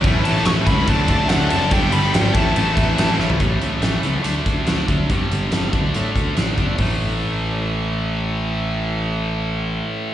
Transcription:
<<
  \new Staff \with { instrumentName = "Lead electric guitar" } { \time 4/4 \key a \mixolydian \tempo 4 = 142 r8 a''8 cis'''8 b''8 a''4 fis''8 a''8 | g''8 b''8 g''8 a''2 r8 | r1 | r1 |
r1 | r1 | }
  \new Staff \with { instrumentName = "Analog synth pad" } { \time 4/4 \key a \mixolydian << { <a b'>2 <d' e''>2 | g4. <a b'>2~ <a b'>8 | r1 | r1 |
r1 | r1 | } \\ { e'2 a'2~ | a'4. e'2~ e'8 | r1 | r1 |
r1 | r1 | } >> }
  \new Staff \with { instrumentName = "Distorted electric guitar" } { \time 4/4 \key a \mixolydian <a, e a cis' e'>2 <d fis a d'>2 | <g, d g b d'>4. <a, e a cis' e'>2 <a, e a cis' e'>8 | r1 | r1 |
r1 | r1 | }
  \new Staff \with { instrumentName = "Distorted electric guitar" } { \clef bass \time 4/4 \key a \mixolydian <a, e a>8 <a, e a>8 <a, e a>8 <a, e a>8 <d a d'>8 <d a d'>8 <d a d'>8 <d a d'>8 | <g, d g>8 <g, d g>8 <g, d g>8 <a, e a>8 <a, e a>8 <a, e a>8 <a, e a>8 <a, e a>8 | <a, e a>4 <a, e a>8 <a, e a>8 <d a d'>4 <d a d'>8 <d a d'>8 | <g, d g>4 <g, d g>8 <d a d'>8 <d a d'>4 <d a d'>8 <d a d'>8 |
<a, e a>1~ | <a, e a>1 | }
  \new Staff \with { instrumentName = "Picked electric bass" } { \clef bass \time 4/4 \key a \mixolydian a,,8 a,,8 a,,8 cis,8 d,8 d,8 d,8 fis,,8 | g,,8 g,,8 gis,,8 a,,8 a,,8 a,,8 a,,8 a,,8 | a,,8 a,,8 a,,8 cis,8 d,8 d,8 d,8 d,8 | g,,8 g,,8 g,,8 d,8 a,8 d,8 a,,8 g,,8 |
a,,1~ | a,,1 | }
  \new DrumStaff \with { instrumentName = "Drums" } \drummode { \time 4/4 <bd cymr>8 cymr16 sn16 <cymr sn>8 <bd cymr>8 <bd cymr>8 <bd cymr>8 <cymr sn>8 cymr8 | <bd cymr>8 cymr16 sn16 <cymr sn>8 <bd cymr>8 cymr8 <bd cymr>8 <cymr sn>8 sn16 tomfh16 | <hh bd>8 hh8 <hh sn>8 hh8 hh8 <hh bd>8 <hh sn>8 <hh bd>8 | <hh bd>8 hh8 <hh sn>8 <hh bd>8 hh8 <hh bd>8 <hh sn>8 <hh bd>8 |
<hho bd>4 r4 r4 r4 | r4 r4 r4 r4 | }
>>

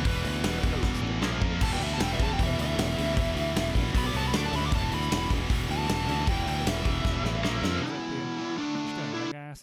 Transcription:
<<
  \new Staff \with { instrumentName = "Lead electric guitar" } { \time 4/4 \key d \mixolydian \tempo 4 = 155 b'2 r2 | a''16 g''16 e''16 a''16 g''16 e''16 a''16 g''16 e''8 e''4.~ | e''4. r8 b''16 d'''16 a''16 b''16 d'''16 a''16 b''16 d'''16 | a''8 b''4 r4 a''4. |
g''8 g''8 e''2. | e'2 d'8 d'4 e'8 | }
  \new Staff \with { instrumentName = "Distorted electric guitar" } { \clef bass \time 4/4 \key d \mixolydian <e, b, e>8 <e, b, e>8 <e, b, e>8 <e, b, e>8 <e, b, e>8 <e, b, e>8 <ais, eis ais>8 <ais, eis ais>8 | <e, b, e>8 <e, b, e>8 <e, b, e>8 <e, b, e>8 <e, b, e>8 <e, b, e>8 <e, b, e>8 <e, b, e>8 | <e, b, e>8 <e, b, e>8 <e, b, e>8 <e, b, e>8 <b, fis b>8 <b, fis b>8 <d a d'>8 <d a d'>8 | <e, b, e>8 <e, b, e>8 <e, b, e>8 <e, b, e>8 <e, b, e>8 <e, b, e>8 <e, b, e>8 <e, b, e>8 |
<e, b, e>8 <e, b, e>8 <e, b, e>8 <e, b, e>8 <e, b, e>8 <e, b, e>8 <ais, eis ais>8 <ais, eis ais>8 | <e, b, e>4. <e, b, e>8 <d a d'>4. <d a d'>8 | }
  \new Staff \with { instrumentName = "Distorted electric guitar" } { \clef bass \time 4/4 \key d \mixolydian <e, b, e>8 <e, b, e>8 <e, b, e>8 <e, b, e>8 <e, b, e>8 <e, b, e>8 <ais, eis ais>8 <ais, eis ais>8 | <e, b, e>8 <e, b, e>8 <e, b, e>8 <e, b, e>8 <e, b, e>8 <e, b, e>8 <e, b, e>8 <e, b, e>8 | <e, b, e>8 <e, b, e>8 <e, b, e>8 <e, b, e>8 <b, fis b>8 <b, fis b>8 <d a d'>8 <d a d'>8 | <e, b, e>8 <e, b, e>8 <e, b, e>8 <e, b, e>8 <e, b, e>8 <e, b, e>8 <e, b, e>8 <e, b, e>8 |
<e, b, e>8 <e, b, e>8 <e, b, e>8 <e, b, e>8 <e, b, e>8 <e, b, e>8 <ais, eis ais>8 <ais, eis ais>8 | r1 | }
  \new Staff \with { instrumentName = "Distorted electric guitar" } { \clef bass \time 4/4 \key d \mixolydian <e, b, e>2. <ais, eis ais>4 | <e, b, e>2.~ <e, b, e>8 <e, b, e>8 | <e, b, e>2 <b, fis b>4 <d a d'>4 | <e, b, e>2.~ <e, b, e>8 <e, b, e>8 |
<e, b, e>2. <ais, eis ais>4 | r1 | }
  \new Staff \with { instrumentName = "Fingered electric bass" } { \clef bass \time 4/4 \key d \mixolydian e,,8 d,8 e,,8 e,,8 e,,8 a,,8 ais,,8 eis,8 | e,,8 d,8 e,,8 e,,8 e,,8 d,8 e,,8 d,8 | e,,8 d,8 e,,8 ais,,8 b,,8 c,8 d,8 d,8 | e,,8 d,8 e,,8 e,,8 e,,8 d,8 e,,8 d,8 |
e,,8 d,8 e,,8 e,,8 e,,8 a,,8 ais,,8 eis,8 | r1 | }
  \new DrumStaff \with { instrumentName = "Drums" } \drummode { \time 4/4 <hho bd>8 hho8 <hho sn>8 <hho bd>8 <bd sn>4 sn8 bd8 | <cymc bd>8 hho8 <hho sn>8 <hho bd>8 <hho bd>8 hho8 <hho sn>8 hho8 | <hho bd>8 hho8 <hho sn>8 <hho bd>8 <hho bd>8 hho8 <hho sn>8 hho8 | <hho bd>8 hho8 <hho sn>8 <hho bd>8 <hho bd>8 hho8 <hho sn>8 hho8 |
<hho bd>8 hho8 <hho sn>8 <hho bd>8 <bd sn>8 sn8 sn8 sn8 | r4 r4 r4 r4 | }
>>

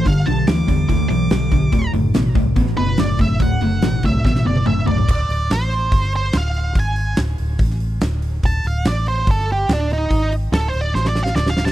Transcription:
<<
  \new Staff \with { instrumentName = "Lead electric guitar" } { \time 4/4 \key d \mixolydian \tempo 4 = 143 f''8 a''8 d'''4 d'''8 d'''4.~ | d'''8 r2 b'8 d''8 e''8 | fis''4. e''8 e''8 d''8 e''8 d''8 | d''4 c''4. c''8 f''4 |
gis''4 r2. | a''8 f''8 d''8 c''8 a'8 g'8 d'8 ees'8~ | ees'8 r8 \tuplet 3/2 { a'8 c''8 d''8 c''8 d''8 f''8 d''8 f''8 a''8 } | }
  \new Staff \with { instrumentName = "Overdriven electric guitar" } { \clef bass \time 4/4 \key d \mixolydian <g, d>8 <g, d>8 <g, e>8 <g, d>8 <g, e>8 <g, e>8 <g, d>8 <g, d>8 | <d, a,>8 <d, a,>8 <d, b,>8 <d, a,>8 <d, b,>8 <d, b,>8 <d, a,>8 <d, a,>8 | <d, a,>8 <d, a,>8 <d, b,>8 <d, a,>8 <d, b,>8 <d, b,>8 <d, a,>8 <d, a,>8 | r1 |
r1 | r1 | r1 | }
  \new Staff \with { instrumentName = "Fingered electric bass" } { \clef bass \time 4/4 \key d \mixolydian g,,8 b,,8 d,8 e,8 d,8 b,,8 b,,8 b,,8 | d,,8 fis,,8 a,,8 c,8 a,,8 fis,,8 fis,,8 fis,,8 | d,,8 fis,,8 a,,8 c,8 a,,8 fis,,8 fis,,8 fis,,8 | d,,8 d,,8 a,,4 g,,4 d,,4 |
gis,,4 d,,8 d,,8 a,,4 d,,4 | d,,8 d,,8 a,,4 g,,4 d,,4 | gis,,4 d,,8 d,,8 a,,4 d,,4 | }
  \new DrumStaff \with { instrumentName = "Drums" } \drummode { \time 4/4 <hho bd>8 hho8 <hho sn>8 <hho bd>8 <hho bd>8 hho8 <hho sn>8 <hho bd>8 | <hho bd>8 hho8 <hho sn>8 <hho bd>8 <hho bd>16 sn16 hho8 <hho sn>8 <hho bd>8 | <hho bd>8 hho8 <hho sn>8 <hho bd>8 <bd sn>16 sn8 tommh16 toml8 tomfh16 tomfh16 | <cymc bd>8 hho8 <hho sn>8 hho8 <hho bd>16 sn16 hho8 <hho sn>8 hho8 |
<hho bd>8 hho8 <hho sn>8 hho8 <hho bd>16 sn16 hho8 <hho sn>8 hho8 | <hho bd>8 hho8 <hho sn>8 hho8 <hho bd>16 sn16 hho8 <hho sn>8 hho8 | <hho bd>8 hho8 <hho sn>8 hho8 sn16 sn16 sn16 sn16 sn16 sn16 sn16 sn16 | }
>>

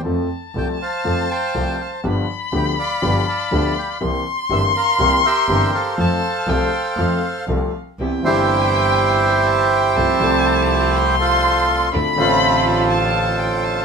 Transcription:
<<
  \new Staff \with { instrumentName = "Violin" } { \time 4/4 \key f \major \tempo 4 = 122 a''1 | b''1 | c'''1 | a''4 g''4 f''4. r8 |
\key c \major g''2. a''8 g''8 | a''2 c'''2 | b''2 a''4 g''8 a''8 | }
  \new Staff \with { instrumentName = "Bandoneon" } { \time 4/4 \key f \major << { r4 g''8 a''4 g''4 f''8 | r4 g''8 b''4 a''4 g''8 | r4 e''8 f''4 e''4 f''8~ | f''2. r4 |
\key c \major r8 c''2.~ c''8~ | c''2~ c''8 c''4 r8 | r8 c''2.~ c''8 | } \\ { r4. <c'' f''>4 c''4. | r4. <d'' f''>4 <d'' f''>4. | r4. bes'4 <g' bes'>4 <a' c''>8~ | <a' c''>2. r4 |
r8 <e' g'>2.~ <e' g'>8~ | <e' g'>2~ <e' g'>8 <f' a'>4. | r8 <f' a'>2.~ <f' a'>8 | } >> }
  \new Staff \with { instrumentName = "String section" } { \time 4/4 \key f \major r1 | r1 | r1 | r1 |
\key c \major <b c' e'>8 <c' e'>2.~ <c' e'>8 | <a c' f'>8 <f a c'>2.~ <f a c'>8 | <c' d' f'>8 <c' d' f'>2.~ <c' d' f'>8 | }
  \new Staff \with { instrumentName = "Grand piano" } { \time 4/4 \key f \major <f, f a c' a'>8 r8 <c, c f a c' a'>8 r8 <f, f a c' a'>8 r8 <c, c f a c' a'>8 r8 | <g,, g, f b d' g'>8 r8 <d, d f b d' g'>8 r8 <g,, g, f b d' g'>8 r8 <d, d f b d' g'>8 r8 | <c, c e bes c' g'>8 r8 <g,, g, e bes c' g'>8 r8 <c, c e bes c' g'>8 r8 <g,, g, e bes c' g'>8 r8 | <f, f a c' a'>8 r8 <c, c f a c' a'>8 r8 <f, f a c' a'>8 r8 <c, c f a c' a'>8 r8 |
\key c \major <c, c e b c' g'>8 <g,, g, e g c' g'>2.~ <g,, g, e g c' g'>8 | <c, c f a c' a'>8 <c, c f a c' a'>2.~ <c, c f a c' a'>8 | <d, d a c' f'>8 <a,, a, d a c' f'>2.~ <a,, a, d a c' f'>8 | }
  \new Staff \with { instrumentName = "Double bass" } { \clef bass \time 4/4 \key f \major f,8 r8 c,8 r8 f,8 r8 c,8 r8 | g,,8 r8 d,8 r8 g,,8 r8 d,8 r8 | c,8 r8 g,,8 r8 c,8 r8 g,,8 r8 | f,8 r8 c,8 r8 f,8 r8 c,8 r8 |
\key c \major c,8 g,,2.~ g,,8 | c,8 c,2.~ c,8 | d,8 a,,2.~ a,,8 | }
>>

